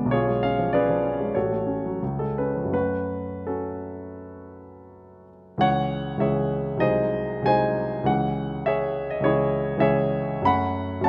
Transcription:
Already playing: B1 D3 G#3 B3 D4 G#4 B4 D5 E5
0.05 B1
0.11 F4 G#4 C#5
0.28 G#3
0.43 C#4 F5
0.59 F3
0.73 C#4 G#4 B4 D5
0.90 F3
1.04 C#4
1.20 G#3
1.35 A1 F#4 A4 C#5
1.52 A3
1.67 C#4
1.85 F#3
2.02 C#2
2.19 G#3 A4
2.38 C#4 B4
2.55 F3
2.65 F#2
2.70 F#3 A3 C#4 F#4 B4
3.47 C#4 F#4 A4
5.58 C#2 E3 G#3 C#4 C#5 F#5
6.17 C#2 E3 G#3 C#4 G#4 C#5 E5
6.77 C2 F#3 G#3 D#4 D#5
6.81 G#4 C5
7.42 C2 F#3 G#3 D#4 G#5
7.47 C5 D#5
8.03 C#2 E3 G#3 C#4 F#5
8.66 G#4 C#5 E5
9.10 D#5
9.20 C#2 E3 G#3 C#4 C#5
9.25 E4 G#4
9.77 C#2 E3 G#3 C#4 G#4 E5
9.82 C#5
10.42 F#2 F#3 A3 C#4 B5
10.47 F#5
11.01 F#2 F#3 A3 C#4 A5

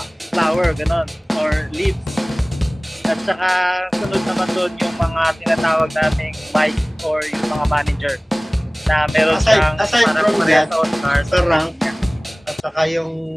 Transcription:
0.20 closed hi-hat
0.33 snare
0.42 snare, closed hi-hat
0.54 muted conga
0.64 kick, closed hi-hat, muted conga
0.76 closed hi-hat
0.86 kick, closed hi-hat
1.08 closed hi-hat
1.30 snare, closed hi-hat
1.52 kick, closed hi-hat
1.74 open hi-hat
1.85 kick, closed hi-hat
2.07 open hi-hat, muted conga
2.17 snare, closed hi-hat
2.29 snare, muted conga
2.39 kick, closed hi-hat
2.51 closed hi-hat, high conga
2.61 kick, closed hi-hat
2.83 open hi-hat
2.95 closed hi-hat
3.04 snare, closed hi-hat
3.18 snare
3.49 closed hi-hat
3.93 snare, closed hi-hat
4.04 muted conga
4.13 snare, closed hi-hat, muted conga
4.26 snare, closed hi-hat
4.36 snare, closed hi-hat
4.48 snare, closed hi-hat
4.58 closed hi-hat
4.80 snare, closed hi-hat
5.01 kick, closed hi-hat, low conga
5.25 closed hi-hat
5.46 snare, closed hi-hat
5.58 snare, closed hi-hat, muted conga
5.68 closed hi-hat
5.80 muted conga
5.90 closed hi-hat
6.02 snare, high conga
6.11 kick, closed hi-hat
6.33 open hi-hat
6.47 closed hi-hat
6.55 snare, closed hi-hat
6.67 snare
6.77 kick, closed hi-hat
6.99 closed hi-hat
7.22 closed hi-hat
7.33 snare
7.43 snare, closed hi-hat
7.55 muted conga
7.65 kick, closed hi-hat, muted conga
7.77 closed hi-hat
7.86 kick, closed hi-hat
8.09 closed hi-hat
8.31 snare, closed hi-hat
8.53 kick, closed hi-hat
8.75 open hi-hat
8.86 kick, closed hi-hat
9.08 open hi-hat, muted conga
9.18 snare, closed hi-hat
9.30 snare, muted conga
9.41 kick, closed hi-hat
9.52 closed hi-hat, high conga
9.62 kick, closed hi-hat
9.84 open hi-hat
9.96 closed hi-hat
10.06 snare, closed hi-hat
10.18 snare
10.27 snare, closed hi-hat
10.33 snare, closed hi-hat
10.39 snare, closed hi-hat
10.44 snare, closed hi-hat
10.49 closed hi-hat
10.72 closed hi-hat
10.83 snare
10.93 snare, closed hi-hat
11.05 muted conga
11.15 kick, closed hi-hat, muted conga
11.27 closed hi-hat
11.37 kick, closed hi-hat
11.60 closed hi-hat
11.81 snare, closed hi-hat
12.02 kick, closed hi-hat, low conga
12.25 closed hi-hat
12.47 closed hi-hat

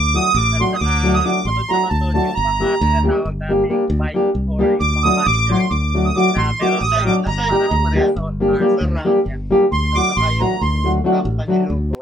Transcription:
Already playing: D2 D6
0.14 F#3 A3 D4 F#4 D#6
0.34 A1 D6
0.59 F#3 A3 D4 F#4 C6
0.74 D#6
0.80 D2 D6
1.03 F#3 A3 D4 F#4
1.14 D#6
1.25 F#3 A3 D4 F#4 D6
1.45 A1 C6
1.69 F#3 A3 D4 F#4 A#5
1.89 D2 A5
2.13 F#3 A3 D4 F#4 A5
2.35 G1 A#5
2.60 G3 A#3 D4 G4
2.81 D2
3.04 G3 A#3 D4 G4
3.25 G1
3.49 G3 A#3 D4 G4
3.69 G3 A#3 D4 G4
3.90 D2
4.14 G3 A#3 D4 G4
4.35 C2
4.59 G3 A#3 D4 G4
4.80 D2 D6
5.03 F#3 A3 D4 F#4 D#6
5.26 A1 D6
5.50 F#3 A3 D4 F#4 C6
5.54 D6
5.59 C6
5.71 D2 D6
5.94 F#3 A3 D4 F#4
6.05 D#6
6.16 F#3 A3 D4 F#4 D6
6.36 A1 C6
6.61 F#3 A3 D4 F#4 D6
6.81 A1 D#6
7.05 F#3 A3 D4 F#4 D6
7.26 G1 A#5
7.50 G3 A#3 D4 G4
7.71 D2
7.95 G3 A#3 D4 G4
8.17 G1
8.40 G3 A#3 D4 G4
8.60 G3 A#3 D4 G4
8.81 D2
9.05 G3 A#3 D4 G4
9.26 G1
9.51 G3 A#3 D4 G4
9.72 D2 C6
9.95 F#3 A3 D4 F#4 D6
10.17 A1 C6
10.40 F#3 A3 D4 F#4 A#5
10.61 D2 C6
10.84 F#3 A3 D4 F#4
11.04 F#3 A3 D4 F#4
11.25 A1
11.48 F#3 A3 D4 F#4
11.70 D2

